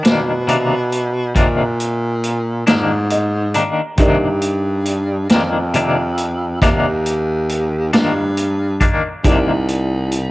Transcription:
0.00 0.30 D4 soft
0.00 3.94 D#4 soft
0.00 3.94 G4 soft
0.00 3.94 A#4 soft
0.00 3.95 D5 soft
0.04 1.32 B2 medium
0.04 0.31 D#3 soft
0.04 0.31 A#3 soft
0.04 snare medium
0.04 closed hi-hat medium
0.48 0.74 C3 medium
0.48 0.74 D#3 medium
0.48 0.75 A#3 medium
0.48 0.75 D4 medium
0.48 closed hi-hat soft
0.92 closed hi-hat soft
1.35 2.63 A#2 medium
1.35 1.62 C3 medium
1.35 1.62 D#3 medium
1.35 1.62 A#3 medium
1.35 1.62 D4 medium
1.35 kick medium
1.35 closed hi-hat medium
1.80 closed hi-hat medium
2.24 closed hi-hat soft
2.67 3.68 G#2 medium
2.67 2.94 D#3 soft
2.67 2.94 A#3 soft
2.67 2.93 D4 medium
2.67 snare medium
2.67 closed hi-hat medium
3.10 3.52 D#5 soft
3.10 closed hi-hat medium
3.54 3.82 D#3 soft
3.54 3.81 A#3 soft
3.54 3.81 D4 medium
3.54 3.96 A#5 medium
3.54 closed hi-hat medium
3.98 5.26 G2 medium
3.98 4.25 C3 medium
3.98 4.26 D#3 medium
3.98 4.26 A#3 medium
3.98 4.26 D4 medium
3.98 9.21 D#4 medium
3.98 9.21 G4 soft
3.98 9.21 A#4 medium
3.98 9.22 D5 medium
3.98 kick medium
3.98 closed hi-hat medium
4.42 closed hi-hat medium
4.85 closed hi-hat soft
5.29 6.58 F2 medium
5.29 5.57 D#3 soft
5.29 5.57 A#3 soft
5.29 5.56 D4 medium
5.29 snare medium
5.29 closed hi-hat medium
5.74 6.00 C3 medium
5.74 6.01 D#3 medium
5.74 6.01 A#3 medium
5.74 6.01 D4 medium
5.74 closed hi-hat medium
6.18 closed hi-hat soft
6.62 7.89 D#2 medium
6.62 6.88 C3 medium
6.62 6.88 D#3 medium
6.62 6.88 A#3 medium
6.62 6.88 D4 medium
6.62 kick medium
6.62 snare soft
6.62 closed hi-hat medium
7.06 closed hi-hat soft
7.49 closed hi-hat soft
7.93 8.94 G2 medium
7.93 8.20 D#3 soft
7.93 8.20 A#3 soft
7.93 8.19 D4 medium
7.93 snare medium
7.93 closed hi-hat medium
8.37 closed hi-hat soft
8.81 9.08 D#3 soft
8.81 9.07 A#3 soft
8.81 9.07 D4 medium
8.81 kick medium
8.81 closed hi-hat medium
9.24 10.30 C2 medium
9.24 9.51 C3 medium
9.24 9.51 D#3 medium
9.24 9.51 A#3 medium
9.24 9.51 D4 medium
9.24 10.30 D#4 medium
9.24 10.30 G4 medium
9.24 10.30 A#4 soft
9.24 10.30 D5 medium
9.24 kick medium
9.24 closed hi-hat medium
9.68 closed hi-hat medium
10.11 closed hi-hat medium

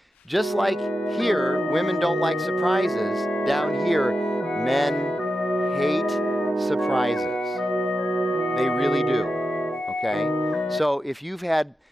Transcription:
0.37 5.15 B2 soft
0.37 1.24 G#3 soft
0.37 0.82 F#4 soft
0.37 1.22 B4 soft
0.37 2.86 D#5 soft
0.80 1.21 E4 soft
1.20 1.64 F#3 soft
1.20 2.05 D#4 soft
1.20 2.03 D#5 soft
1.62 2.04 E3 soft
2.03 2.46 D#3 soft
2.03 2.88 F#4 soft
2.03 2.84 D#5 soft
2.44 2.85 F#3 soft
2.83 3.62 G#3 soft
2.83 3.25 E4 soft
2.83 3.65 C#5 soft
2.83 4.43 E5 soft
3.25 4.44 E4 soft
3.63 4.44 G#3 soft
3.63 4.41 B4 soft
4.42 5.19 E3 soft
4.42 5.21 G#4 soft
4.42 5.18 B4 soft
4.42 4.84 F#5 soft
4.83 5.20 E5 soft
5.18 9.74 B2 medium
5.18 5.99 F#3 soft
5.18 6.00 F#4 soft
5.18 6.48 D#5 soft
5.97 7.29 G#3 soft
5.97 6.40 E4 medium
6.39 7.30 D#4 soft
6.79 7.19 C#5 soft
6.79 7.58 F#5 soft
7.17 7.56 B4 soft
7.56 8.32 F#3 soft
7.56 9.24 F#4 soft
7.56 8.00 D#5 soft
7.56 9.24 D#5 soft
7.99 8.40 C#5 soft
8.35 8.76 E3 soft
8.35 9.24 F#5 soft
8.76 9.23 D#3 soft
9.21 9.78 E3 soft
9.21 9.79 G#4 soft
9.21 9.79 C#5 soft
9.21 9.69 E5 soft
9.71 10.16 F#5 soft
10.11 10.81 B2 soft
10.11 10.56 D#3 soft
10.11 10.55 D#4 soft
10.11 10.55 D#5 soft
10.11 10.81 D#5 medium
10.53 10.81 F#3 soft
10.53 10.81 F#4 soft
10.53 10.81 B4 soft

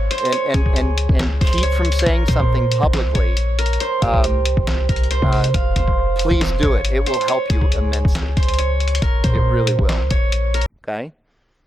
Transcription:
0.00 0.17 C#5 medium
0.00 0.25 F5 medium
0.11 0.38 C5 medium
0.11 closed hi-hat medium
0.18 closed hi-hat medium
0.25 closed hi-hat soft
0.32 1.47 C#5 medium
0.32 closed hi-hat medium
0.54 1.07 C#2 loud
0.54 2.81 G#4 medium
0.54 kick medium
0.54 closed hi-hat medium
0.66 kick medium
0.76 closed hi-hat medium
0.98 closed hi-hat medium
1.09 1.40 C#2 loud
1.09 kick loud
1.19 snare loud
1.19 clap loud
1.19 closed hi-hat medium
1.41 2.04 C#2 loud
1.41 1.69 C5 medium
1.41 kick medium
1.41 closed hi-hat medium
1.47 closed hi-hat medium
1.53 closed hi-hat medium
1.58 closed hi-hat medium
1.63 2.34 C#5 loud
1.63 closed hi-hat medium
1.85 closed hi-hat soft
1.92 closed hi-hat medium
1.99 closed hi-hat medium
2.06 2.27 A#1 loud
2.06 3.58 A#4 medium
2.06 kick loud
2.06 closed hi-hat medium
2.28 2.81 A#2 loud
2.28 3.21 C5 medium
2.28 kick medium
2.28 closed hi-hat medium
2.40 kick medium
2.72 closed hi-hat medium
2.83 3.06 A#1 loud
2.83 kick loud
2.93 snare loud
2.93 clap medium
2.93 closed hi-hat medium
3.05 3.15 C#2 loud
3.15 3.78 A#1 loud
3.15 3.87 C#5 medium
3.15 kick medium
3.15 closed hi-hat medium
3.37 closed hi-hat medium
3.59 4.89 A#4 medium
3.59 closed hi-hat medium
3.66 closed hi-hat medium
3.73 closed hi-hat soft
3.80 5.10 C5 medium
3.80 closed hi-hat medium
4.02 4.55 C2 loud
4.02 6.37 G4 medium
4.02 kick medium
4.02 closed hi-hat medium
4.14 kick medium
4.24 closed hi-hat medium
4.45 closed hi-hat medium
4.57 4.88 C2 loud
4.57 kick loud
4.67 snare loud
4.67 clap medium
4.67 closed hi-hat medium
4.89 5.21 C2 loud
4.89 7.01 A#4 medium
4.89 kick medium
4.89 closed hi-hat medium
4.96 closed hi-hat medium
5.04 closed hi-hat medium
5.11 5.76 C5 loud
5.11 closed hi-hat medium
5.22 5.53 C3 loud
5.22 kick medium
5.33 closed hi-hat soft
5.33 open hi-hat soft
5.44 closed hi-hat medium
5.54 5.75 F1 loud
5.54 7.21 F5 medium
5.54 kick loud
5.54 closed hi-hat medium
5.76 6.29 F1 loud
5.76 6.69 C5 medium
5.76 kick medium
5.76 closed hi-hat medium
5.88 kick medium
6.19 closed hi-hat medium
6.31 6.62 F1 loud
6.31 kick loud
6.41 snare loud
6.41 clap medium
6.41 closed hi-hat medium
6.63 7.05 G#1 loud
6.63 7.12 C#5 medium
6.63 kick medium
6.63 closed hi-hat medium
6.85 closed hi-hat medium
7.06 7.34 C5 medium
7.06 closed hi-hat medium
7.14 closed hi-hat medium
7.21 closed hi-hat soft
7.28 8.43 C#5 medium
7.28 closed hi-hat medium
7.50 8.03 C#2 loud
7.50 9.77 G#4 medium
7.50 kick medium
7.50 closed hi-hat medium
7.61 kick medium
7.72 closed hi-hat medium
7.93 closed hi-hat medium
8.05 8.36 C#2 loud
8.05 kick loud
8.15 snare loud
8.15 clap medium
8.15 closed hi-hat medium
8.37 8.99 C#2 loud
8.37 8.65 C5 medium
8.37 kick loud
8.37 closed hi-hat medium
8.43 closed hi-hat medium
8.48 closed hi-hat medium
8.54 closed hi-hat medium
8.59 9.30 C#5 loud
8.59 closed hi-hat medium
8.80 closed hi-hat soft
8.88 closed hi-hat medium
8.95 closed hi-hat medium
9.02 9.23 A#1 loud
9.02 10.54 A#4 loud
9.02 kick loud
9.02 closed hi-hat medium
9.24 9.77 A#2 loud
9.24 10.17 C5 medium
9.24 kick medium
9.24 closed hi-hat medium
9.35 kick medium
9.67 closed hi-hat medium
9.79 10.02 A#1 loud
9.79 kick medium
9.89 snare loud
9.89 clap medium
9.89 closed hi-hat medium
10.01 10.10 C#2 loud
10.11 10.66 A#1 loud
10.11 10.66 C#5 medium
10.11 kick medium
10.11 closed hi-hat medium
10.32 closed hi-hat medium
10.54 10.66 A#4 medium
10.54 closed hi-hat medium
10.61 closed hi-hat medium

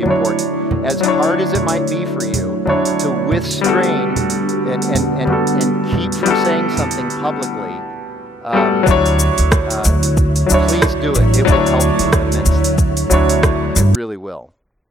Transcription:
0.00 3.28 D3 medium
0.00 0.03 F#3 medium
0.00 3.28 F#3 medium
0.00 0.99 F#3 medium
0.00 7.52 A3 medium
0.00 0.05 D4 medium
0.00 0.08 E4 medium
0.00 3.28 E4 medium
0.00 0.10 C#5 medium
0.00 3.28 C#5 medium
0.05 1.01 D4 medium
0.05 1.02 E4 medium
0.05 high conga medium
0.10 1.03 C#5 medium
0.25 open hi-hat soft
0.39 open hi-hat soft
0.71 high conga medium
0.71 low conga medium
0.90 open hi-hat soft
1.01 2.62 F#3 medium
1.01 2.63 D4 medium
1.01 open hi-hat soft
1.06 2.65 E4 medium
1.06 2.66 C#5 medium
1.23 open hi-hat soft
1.55 open hi-hat soft
1.55 low conga medium
1.68 open hi-hat soft
1.87 open hi-hat soft
2.20 open hi-hat soft
2.34 open hi-hat soft
2.34 low conga medium
2.65 3.30 F#3 medium
2.65 3.31 D4 medium
2.65 3.31 E4 medium
2.65 3.32 C#5 medium
2.65 high conga medium
2.85 open hi-hat soft
2.99 open hi-hat soft
3.32 7.52 D3 medium
3.32 7.52 G3 medium
3.32 7.52 B3 medium
3.32 5.91 F#4 medium
3.32 high conga medium
3.32 low conga medium
3.51 open hi-hat soft
3.61 5.23 G3 medium
3.61 5.24 B3 medium
3.61 open hi-hat soft
3.66 5.26 F#4 medium
3.66 5.27 A4 medium
3.83 open hi-hat soft
4.16 open hi-hat soft
4.16 low conga medium
4.30 open hi-hat soft
4.49 open hi-hat soft
4.82 open hi-hat soft
4.95 open hi-hat soft
4.95 low conga medium
5.25 6.21 G3 medium
5.25 6.23 B3 medium
5.25 high conga medium
5.30 6.24 F#4 medium
5.30 6.25 A4 medium
5.47 open hi-hat soft
5.61 open hi-hat soft
5.92 7.55 E4 medium
5.92 high conga medium
5.92 low conga medium
6.12 open hi-hat soft
6.23 7.84 G3 medium
6.23 7.86 B3 medium
6.23 open hi-hat soft
6.28 7.87 F#4 medium
6.28 7.88 A4 medium
6.45 open hi-hat soft
6.77 open hi-hat soft
6.77 low conga medium
6.91 open hi-hat soft
7.10 open hi-hat soft
7.43 open hi-hat soft
8.53 8.83 G3 medium
8.53 8.84 B3 medium
8.53 8.84 F#4 medium
8.53 8.85 A4 medium
8.83 9.27 D2 medium
8.83 13.95 D3 medium
8.83 10.45 F#3 medium
8.83 13.72 F#3 medium
8.83 13.95 A3 medium
8.83 10.46 D4 medium
8.83 13.72 E4 medium
8.83 13.72 C#5 medium
8.83 kick loud
8.83 cabasa soft
8.88 10.47 E4 medium
8.88 10.49 C#5 loud
9.06 open hi-hat soft
9.06 cabasa soft
9.19 cabasa medium
9.38 9.77 D2 medium
9.38 open hi-hat medium
9.38 cabasa soft
9.52 kick loud
9.52 cross-stick loud
9.52 cabasa soft
9.70 open hi-hat soft
9.70 cabasa soft
9.84 10.42 D2 loud
9.84 cabasa medium
10.03 open hi-hat medium
10.03 cabasa soft
10.17 kick loud
10.17 cabasa soft
10.36 open hi-hat soft
10.36 cabasa soft
10.46 11.43 F#3 medium
10.46 11.44 D4 medium
10.46 cabasa medium
10.51 11.07 D2 medium
10.51 11.45 E4 medium
10.51 11.47 C#5 medium
10.68 open hi-hat medium
10.68 cabasa soft
10.82 kick loud
10.82 cross-stick loud
10.82 cabasa soft
11.15 11.38 A1 loud
11.15 cabasa medium
11.34 open hi-hat medium
11.34 cabasa soft
11.45 11.88 D2 loud
11.45 13.06 F#3 loud
11.45 13.07 D4 medium
11.45 kick loud
11.45 cabasa soft
11.50 13.09 E4 medium
11.50 13.10 C#5 loud
11.66 open hi-hat soft
11.66 cabasa soft
11.81 cabasa medium
11.99 12.38 D2 medium
11.99 open hi-hat medium
11.99 cabasa soft
12.13 kick loud
12.13 cross-stick medium
12.13 cabasa soft
12.32 open hi-hat soft
12.32 cabasa soft
12.45 13.03 D2 medium
12.45 cabasa medium
12.64 open hi-hat medium
12.64 cabasa soft
12.78 kick loud
12.78 cabasa soft
12.97 open hi-hat soft
12.97 cabasa soft
13.10 13.68 D2 medium
13.10 13.74 F#3 medium
13.10 13.74 D4 medium
13.10 13.75 E4 medium
13.10 13.76 C#5 medium
13.10 cabasa medium
13.29 open hi-hat medium
13.29 cabasa soft
13.43 kick loud
13.43 cross-stick loud
13.43 cabasa soft
13.76 13.95 G2 loud
13.76 13.95 G3 medium
13.76 13.95 B3 medium
13.76 13.95 F#4 medium
13.76 cabasa medium

